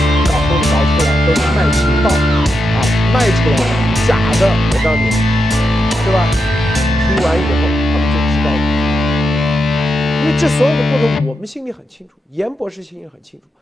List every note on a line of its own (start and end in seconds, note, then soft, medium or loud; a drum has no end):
0.00 0.20 D2 medium
0.00 0.24 D3 medium
0.00 0.25 A3 medium
0.00 0.61 A3 medium
0.00 0.24 D4 medium
0.00 1.35 F4 medium
0.00 0.60 C5 medium
0.25 0.56 D2 medium
0.25 0.60 D3 medium
0.25 0.62 A3 medium
0.25 0.62 D4 medium
0.25 kick medium
0.25 closed hi-hat medium
0.62 0.93 D2 medium
0.62 0.98 D3 medium
0.62 0.99 A3 medium
0.62 0.98 D4 medium
0.62 0.98 D5 medium
0.62 closed hi-hat medium
0.99 1.30 D2 medium
0.99 1.34 D3 medium
0.99 1.36 A3 medium
0.99 1.35 D4 medium
0.99 2.43 F5 medium
0.99 closed hi-hat medium
1.35 1.67 D2 medium
1.35 1.71 D3 medium
1.35 1.73 A3 medium
1.35 1.72 D4 medium
1.35 snare loud
1.35 closed hi-hat medium
1.73 2.03 C2 medium
1.73 2.08 D3 medium
1.73 2.09 A3 medium
1.73 2.08 D4 medium
1.73 2.46 F4 medium
1.73 closed hi-hat medium
2.09 2.40 D2 medium
2.09 2.44 D3 medium
2.09 2.45 A3 medium
2.09 2.44 D4 medium
2.09 closed hi-hat medium
2.46 2.77 A1 medium
2.46 2.81 A2 medium
2.46 2.82 E3 medium
2.46 2.82 A3 medium
2.46 kick loud
2.46 closed hi-hat medium
2.82 3.14 A1 medium
2.82 3.20 A2 medium
2.82 3.21 E3 medium
2.82 3.21 A3 medium
2.82 closed hi-hat medium
3.20 3.51 A1 medium
3.20 3.56 A2 medium
3.20 3.56 E3 medium
3.20 3.58 A3 medium
3.20 4.33 C4 medium
3.20 closed hi-hat medium
3.57 3.89 A1 medium
3.57 3.94 A2 medium
3.57 3.94 E3 medium
3.57 3.96 A3 medium
3.57 snare loud
3.57 closed hi-hat medium
3.95 4.27 G1 medium
3.95 4.32 A2 medium
3.95 4.32 E3 medium
3.95 4.33 A3 medium
3.95 5.92 E4 medium
3.95 closed hi-hat medium
4.33 4.66 A1 medium
4.33 4.70 A2 medium
4.33 4.71 E3 medium
4.33 4.71 A3 medium
4.33 5.50 C4 medium
4.33 closed hi-hat medium
4.71 5.04 A1 medium
4.71 5.09 A2 medium
4.71 5.10 E3 medium
4.71 5.10 A3 medium
4.71 5.11 C6 medium
4.71 kick medium
4.71 closed hi-hat medium
5.10 5.44 A1 medium
5.10 5.50 A2 medium
5.10 5.50 E3 medium
5.10 5.50 A3 medium
5.10 5.51 A5 medium
5.10 closed hi-hat medium
5.50 5.85 A1 medium
5.50 5.91 A2 medium
5.50 5.92 E3 medium
5.50 5.92 A3 medium
5.50 6.75 C4 medium
5.50 5.91 D5 medium
5.50 closed hi-hat medium
5.91 6.26 A1 medium
5.91 6.32 A2 medium
5.91 6.32 E3 medium
5.91 6.33 A3 medium
5.91 6.32 D5 medium
5.91 cross-stick medium
5.91 closed hi-hat medium
6.32 6.67 G1 medium
6.32 6.75 A2 medium
6.32 6.75 E3 medium
6.32 6.75 A3 medium
6.32 7.18 E4 medium
6.32 6.74 G5 medium
6.32 kick medium
6.32 closed hi-hat medium
6.75 7.11 C2 medium
6.75 7.16 A2 medium
6.75 7.16 E3 medium
6.75 7.16 A3 medium
6.75 7.18 C4 medium
6.75 7.17 A5 medium
6.75 closed hi-hat medium
7.17 11.09 D2 medium
7.17 11.13 D3 medium
7.17 11.15 A3 medium
7.17 11.16 F4 medium
7.17 snare medium
7.17 floor tom medium
7.22 11.17 D4 medium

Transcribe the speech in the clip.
搞过搞出来都是卖情报啊卖出来的。假的，我告诉你，是吧？听完以后，他们就知道了。因为这所有的过程，我们心里很清楚，严博士心里很清楚。